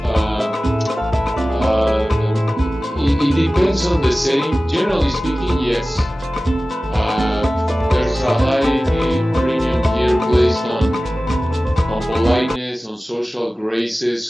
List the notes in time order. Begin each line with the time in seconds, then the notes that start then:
Already playing: F1 F3 A3 F4 A4
0.04 A4, kick, shekere
0.14 A1 A2 E4 B4, kick, cross-stick, muted conga, low agogo, shekere
0.38 E4 G#4 C5 E5, closed hi-hat, muted conga, shekere
0.53 B4, cross-stick, low agogo
0.63 A2 A4 B4, kick, high conga, shekere
0.79 shekere
0.86 A3 C5, low agogo, shekere
0.90 cross-stick, closed hi-hat
0.97 A4 F5
1.01 A1 A4, shekere
1.12 E4 A4 B4 E5, kick, muted conga, shekere
1.26 cross-stick, low agogo
1.36 C2 F4 B4 D5, closed hi-hat, high conga, shekere
1.50 G#4, shekere
1.60 E3 E4 A4 C5, kick, cross-stick, high conga, low agogo, shekere
1.74 C2
1.85 E4 G#4 B4 E5, closed hi-hat, muted conga
1.99 A4, shekere
2.09 A2 A4 B4, kick, cross-stick, muted conga, low agogo, shekere
2.34 E4 C5, closed hi-hat, muted conga, shekere
2.48 B4, cross-stick, low agogo
2.57 A1 A4 B4, kick, high conga, shekere
2.72 shekere
2.82 A3 C5, closed hi-hat, low agogo, shekere
2.95 D2 A4, shekere
3.06 E4 B4, kick, muted conga, shekere
3.19 cross-stick, low agogo
3.29 E2 A4 B4, closed hi-hat, high conga, shekere
3.46 G#4, shekere
3.54 E3 A4, kick, cross-stick, high conga, low agogo, shekere
3.69 B1
3.79 E4 B4, closed hi-hat, muted conga, shekere
3.93 A4, kick, shekere
4.03 E1 E3 G#4 B4, kick, cross-stick, muted conga, low agogo, shekere
4.28 G#4 B4, closed hi-hat, muted conga
4.39 A4, cross-stick, low agogo
4.51 E2 G#4 B4, kick, high conga, shekere
4.76 G#3 B4, cross-stick, closed hi-hat, low agogo, shekere
4.88 E1 G#4, shekere
5.00 G#4 B4, kick, muted conga, shekere
5.14 cross-stick, low agogo
5.23 G#1 A4 B4, closed hi-hat, high conga, shekere
5.37 G#4, shekere
5.47 B2 A4, kick, cross-stick, high conga, low agogo, shekere
5.61 E1
5.73 G#4 B4, closed hi-hat, muted conga, shekere
5.86 A4, shekere
5.95 F1 F3 A3 D4, muted clean electric guitar stroke, kick, cross-stick, muted conga, low agogo, shekere
6.00 F4 A4
6.09 shekere
6.19 C5, muted conga, shekere
6.23 F4, closed hi-hat
6.34 B4, cross-stick, low agogo, shekere
6.45 F1 A4, kick, high conga, shekere
6.58 shekere
6.70 A3 B4, closed hi-hat, low agogo, shekere
6.83 G#1 A4, shekere
6.93 F4 B4, kick, muted conga, shekere
7.08 cross-stick, low agogo, shekere
7.17 A1 A4, closed hi-hat, high conga, low conga, shekere
7.32 G#4, shekere
7.42 A3 A4 E5, muted clean electric guitar stroke, kick, cross-stick, high conga, low agogo, shekere
7.54 E2, shekere
7.68 A3 F4 A4 B4 D5, closed hi-hat, shekere
7.80 A4, kick, shekere
7.89 A1 A2 A3 C4 C5 A5 B5, kick, cross-stick, muted conga, low agogo, shekere
7.93 C4 E4 A4
8.15 C4 G#4, closed hi-hat, shekere
8.27 A2 A4, cross-stick, low agogo, shekere
8.38 A3 E4 B4 C5, kick, high conga, shekere
8.44 E3
8.62 A1 C4 E4 A4, cross-stick, closed hi-hat, muted conga, low agogo, shekere
8.68 C3
8.77 shekere
8.85 G#1 E3 E4 A4 B4, kick, muted conga, shekere
8.91 E3
9.00 cross-stick, low agogo, shekere
9.10 A2 E4 B4, closed hi-hat, muted conga, high conga, shekere
9.23 muted clean electric guitar stroke
9.34 A3 E4 A4 B4 C5, kick, cross-stick, high conga, low agogo, shekere
9.39 E3
9.48 shekere
9.59 A1 E4 A4, closed hi-hat, shekere
9.72 C5, kick, shekere
9.83 A2 A3 A4 C5 E5, kick, cross-stick, muted conga, low agogo, shekere
9.96 C2
10.08 C4 G#4, closed hi-hat, shekere
10.20 A4, cross-stick, low agogo, shekere
10.31 E2 A3 E4 B4, kick, high conga, shekere
10.55 A4, closed hi-hat, muted conga, low agogo, shekere
10.67 G#4 B4, shekere
10.79 E2 E3 A4, kick, muted conga, high conga, shekere
10.93 cross-stick, low agogo, shekere
11.03 G#1 E4 B4, closed hi-hat, muted conga, shekere
11.17 C5
11.27 C3 B4, kick, cross-stick, high conga, low agogo, shekere
11.42 E2, shekere
11.50 D3 A4, closed hi-hat, shekere
11.65 C5, kick, shekere
11.76 E1 E3 B4 E5 G#5 B5, kick, cross-stick, muted conga, low agogo, shekere
12.00 E4 G#4, closed hi-hat, shekere
12.12 E2 A4, cross-stick, low agogo, shekere
12.24 G#3 G#4 B4, kick, high conga, shekere
12.48 E1 A4 B4, cross-stick, closed hi-hat, low agogo, shekere